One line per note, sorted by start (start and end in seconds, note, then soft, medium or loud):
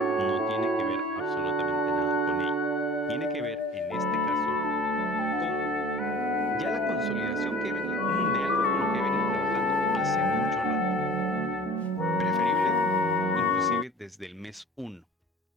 0.00 0.38 A2 medium
0.00 0.41 D4 medium
0.00 0.41 F#4 medium
0.00 1.22 C#5 soft
0.00 0.86 F#5 soft
0.38 0.89 A2 soft
0.38 1.22 E4 medium
0.38 0.61 E4 medium
0.59 0.80 F#4 medium
0.79 1.03 D4 medium
1.02 1.21 E4 soft
1.20 3.48 D3 soft
1.20 3.44 D4 medium
1.20 3.47 F#4 medium
1.20 3.52 F#5 soft
1.20 2.53 A5 soft
2.58 3.93 D5 medium
3.91 8.00 D2 soft
3.91 4.13 F#3 soft
3.91 5.96 A3 soft
3.91 6.01 A4 soft
3.91 4.65 B5 medium
4.11 4.29 A3 soft
4.28 4.48 D4 soft
4.47 4.66 F#4 soft
4.64 4.83 D4 soft
4.64 5.20 A5 medium
4.81 4.99 A3 soft
4.98 5.16 F#3 soft
5.15 5.34 A3 soft
5.19 5.34 G5 medium
5.32 5.50 D4 soft
5.32 5.99 F#5 medium
5.48 5.67 F#4 soft
5.66 5.84 D4 soft
5.82 5.99 A3 soft
5.99 6.19 G#3 soft
5.99 7.95 G#3 soft
5.99 8.66 B4 soft
5.99 6.68 F#5 medium
6.17 6.35 B3 soft
6.34 6.53 D4 soft
6.52 6.72 E4 soft
6.66 7.00 E5 soft
6.71 6.88 D4 soft
6.87 7.04 B3 soft
7.03 7.21 G#3 soft
7.20 7.37 B3 soft
7.36 7.52 D4 soft
7.51 7.68 E4 soft
7.66 7.85 D4 soft
7.83 7.99 B3 soft
7.98 10.00 C#2 medium
7.98 8.17 G3 soft
7.98 10.36 G3 soft
7.98 8.51 C#6 medium
8.16 8.34 A3 soft
8.32 8.51 C#4 soft
8.49 8.68 E4 soft
8.49 8.67 D6 medium
8.64 8.83 C#4 soft
8.64 11.71 A4 soft
8.64 8.83 C#6 medium
8.81 9.00 A3 soft
8.81 8.98 A5 medium
8.99 9.17 G3 soft
8.99 9.31 B5 medium
9.16 9.34 A3 soft
9.29 9.51 C#4 soft
9.29 9.98 A5 medium
9.49 9.66 E4 soft
9.64 9.84 C#4 soft
9.83 9.99 A3 soft
9.97 11.72 D2 medium
9.97 10.18 D3 medium
9.97 10.66 G5 medium
10.17 10.33 F#3 soft
10.32 10.50 A3 soft
10.49 10.66 D4 soft
10.64 11.95 F#3 soft
10.64 10.82 A3 soft
10.64 11.64 F#5 medium
10.81 10.99 F#3 soft
10.98 11.15 D3 soft
11.14 11.32 F#3 soft
11.31 11.48 A3 soft
11.46 11.67 D4 soft
11.65 11.84 A3 soft
11.82 11.97 F#3 soft
11.98 13.84 F#2 medium
11.98 12.16 E3 medium
11.98 13.84 E3 soft
11.98 13.84 F#4 medium
11.98 13.37 A#5 medium
12.15 12.34 F#3 soft
12.32 12.51 A#3 soft
12.49 12.68 C#4 soft
12.67 12.87 A#3 soft
12.85 13.02 F#3 soft
13.01 13.19 E3 soft
13.17 13.36 F#3 soft
13.34 13.52 A#3 soft
13.34 13.84 C#6 medium
13.51 13.71 C#4 soft
13.69 13.84 A#3 soft